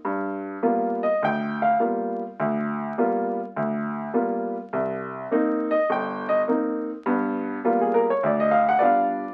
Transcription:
upright piano
0.05 G2
0.63 G3 A#3 B3 F4
1.03 D#5
1.22 D2 G5
1.62 F5
1.80 G3 A#3 B3 F4
2.40 D2
2.98 G3 A#3 B3 F4
3.56 D2
4.14 G3 A#3 B3 F4
4.73 C2
5.31 A#3 C4 D#4
5.71 D#5
5.90 G1 G5
6.29 D#5
6.48 A#3 C4 D#4
7.06 G2 B3
7.65 G3 A#3 B3 F4
7.81 G#4
7.94 A#4
8.10 C#5
8.23 D2 D5
8.40 D#5
8.51 F5
8.69 F#5
8.79 G3 B3 D4 F4 B4 D5
8.83 F5

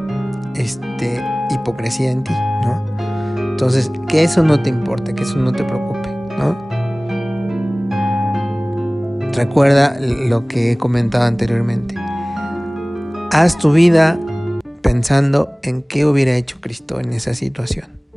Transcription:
harp
Already playing: C#3 G3 A#3 C#4 D#4 G4 A#4 C#5 D#5 G5
0.09 C3 G#4 F5
0.45 C4
0.81 G#3 A#4 G5
1.16 C4 C5 G#5
1.53 G#3
1.89 C4
2.26 G#2 C5 G#5
2.63 G#3
2.99 F4 G#4 F5
3.36 C4 G4 D#5
3.73 G#3
4.07 F4 G#4 F5
4.45 A#2 A#4 G5
4.81 G3
5.17 G4 D#5
5.54 C#4 G4 C#5
5.94 G4
6.30 C#4 G4 D#5
6.70 A#2 G4 E5
7.09 G3 A#4 G5
7.49 C4 E4
7.91 G#2 C5 G#5
8.34 G#3 F4 C5
8.77 C4 F4
9.20 C3 G4 E5
9.66 C4
10.11 G4
10.54 C4
11.01 G3
11.48 G4
11.95 F2 G#5 G#6
12.17 F4
12.36 G#3 F5 F6
12.55 F4
12.76 G#4
12.95 G4
13.14 G#4 D#5 D#6
13.33 G4
13.52 G#4
13.71 F4
13.90 G#3
14.07 F4
14.27 G#2 F5 F6
14.47 F4

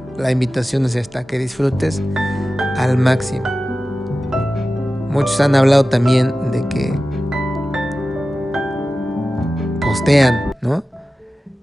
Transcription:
grand piano
Already playing: D2 F#3 B3 E4 A4 D5
1.72 G1
1.95 G3
2.16 B3 A5 A6
2.37 F#4
2.59 A4 G5 G6
2.82 G4
3.02 B4
3.24 G4
3.45 F#4 F#5 F#6
3.68 B3
3.88 G3
4.10 D2
4.32 A1 E5 E6
4.56 G3
4.78 C4
5.00 E4
5.21 B4 D5 D6
5.44 G4
5.64 C5
5.85 G4
6.06 E4 E5 E6
6.27 C4
6.48 G3
6.70 E2
6.90 D2
7.13 G3
7.32 D4 B5 B6
7.56 E4
7.74 C5 A5 A6
7.97 G4
8.16 D5
8.34 G4
8.54 E4 G5 G6
8.74 D4
8.95 G3
9.16 A2
9.38 E2
9.60 G3
9.82 D4 B5 B6
10.03 E4
10.23 B4 A5 A6
10.45 G4

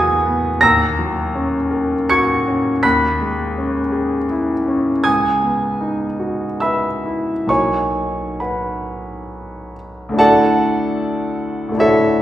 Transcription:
grand piano
Already playing: E2 F#3 B3 F#4 G#4 E5 F#5 G#5 B5 C#6 D#6 E6 F#6 G#6
0.26 B3
0.61 D#2 A#5 E6 A#6
0.99 F#3
1.35 C#4
1.71 A#4
2.10 F#4 C#6 G#6 C#7
2.48 C#4
2.83 D#2 B5 F#6 B6
3.21 G#3
3.58 C#4
3.92 G#4
4.30 E4
4.68 C#4
5.04 C#2 G#5 D#6 G#6
5.43 B3
5.81 D#4
6.20 F#4
6.60 B4 E5 B5 E6
7.06 E4
7.47 B1 A#3 D#4 C#5 G#5 C#6
7.51 F#4
8.40 B4 F#5 B5
10.09 D2 A3
10.14 D4 E4 F#4
10.19 A4 D5 F#5 A5
11.69 D2 A3
11.75 D4 E4
11.79 F#4 A4 C#5 E5

